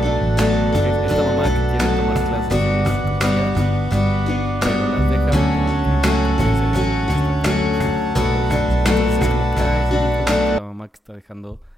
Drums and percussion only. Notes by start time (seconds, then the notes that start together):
0.04 cajon slap
0.22 cajon slap
0.39 cajon slap, clap
0.58 cajon slap
0.75 cajon bass
0.92 cajon slap
1.10 cajon bass
1.27 cajon slap
1.45 cajon bass
1.62 cajon slap
1.80 cajon slap, clap
1.98 cajon slap
2.16 cajon bass
2.33 cajon slap
2.51 cajon bass
2.69 cajon slap
2.86 cajon bass
3.04 cajon slap
3.21 cajon slap, clap
3.40 cajon slap
3.57 cajon bass
3.74 cajon slap
3.92 cajon bass
4.28 cajon slap
4.45 cajon slap
4.62 cajon slap, clap
4.80 cajon slap
4.98 cajon slap
5.16 cajon slap
5.33 cajon bass
5.52 cajon slap
5.69 cajon slap
5.86 cajon slap
6.04 cajon slap, clap
6.23 cajon slap
6.39 cajon bass
6.57 cajon slap
6.74 cajon bass
6.92 cajon slap
7.10 cajon bass
7.27 cajon slap
7.44 cajon slap, clap
7.63 cajon slap
7.80 cajon bass
7.98 cajon slap
8.16 cajon bass
8.51 cajon bass
8.68 cajon slap
8.86 cajon slap, clap
9.21 cajon bass
9.39 cajon slap
9.57 cajon bass
9.74 cajon slap
9.92 cajon slap
10.10 cajon slap
10.27 cajon slap, clap
10.45 cajon slap